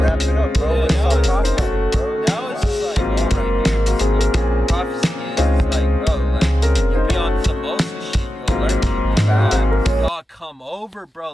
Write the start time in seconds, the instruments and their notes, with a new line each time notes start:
Already playing: sub bass C#2, upright piano G#3 C4 C#4 D#4 F4
0.08 kick
0.20 closed hi-hat
0.55 sub bass C2, vibraphone A#4, kick, closed hi-hat
0.89 sub bass C#2, upright piano C4 G#4, vibraphone G#4, snare, closed hi-hat
1.10 upright piano C#4 A#4, closed hi-hat
1.24 sub bass F1, closed hi-hat
1.44 upright piano D#4 C5, closed hi-hat
1.57 sub bass F#1, upright piano A3 C#4 F#4, vibraphone A4, kick, closed hi-hat
1.92 kick, closed hi-hat
2.27 snare, closed hi-hat
2.62 vibraphone G#4, kick, open hi-hat
2.96 sub bass G#1, upright piano G#2 F#3 A#3 C4 F4, kick, closed hi-hat
3.17 closed hi-hat
3.30 sub bass F#1, vibraphone A#4, kick, closed hi-hat
3.65 sub bass G#1, snare, closed hi-hat
3.86 upright piano A#3 F#4, closed hi-hat
3.99 sub bass G#1, upright piano C4 G#4, closed hi-hat
4.19 upright piano A#4, closed hi-hat
4.34 sub bass A#1, upright piano A#2 A#3 C4 C#4 G#4, kick, closed hi-hat
4.68 kick, closed hi-hat
5.03 snare, closed hi-hat
5.37 sub bass C#2, upright piano G#3 C4 C#4 D#4 F4, closed hi-hat
5.60 kick
5.72 closed hi-hat
6.07 sub bass C2, kick, closed hi-hat
6.41 sub bass C#2, upright piano C4 G#4, snare, closed hi-hat
6.62 upright piano C#4 A#4, closed hi-hat
6.75 sub bass F1, closed hi-hat
6.95 upright piano D#4 C5
7.08 sub bass F#1, upright piano A3 C#4 F#4, kick, closed hi-hat
7.44 kick, closed hi-hat
7.79 snare, closed hi-hat
8.13 kick, closed hi-hat
8.48 sub bass G#1, upright piano G#2 F#3 A#3 C4 F4, kick, closed hi-hat
8.69 closed hi-hat
8.82 sub bass F#1, kick, snare, closed hi-hat
9.04 sub bass G#1
9.17 sub bass G#2, snare, closed hi-hat
9.39 upright piano A#3 F#4
9.51 sub bass G#1, upright piano C4 G#4, closed hi-hat
9.71 upright piano A#4
9.85 sub bass A#1, upright piano A#2 G#3 A#3 C#4 G#4, vibraphone C#5, kick, closed hi-hat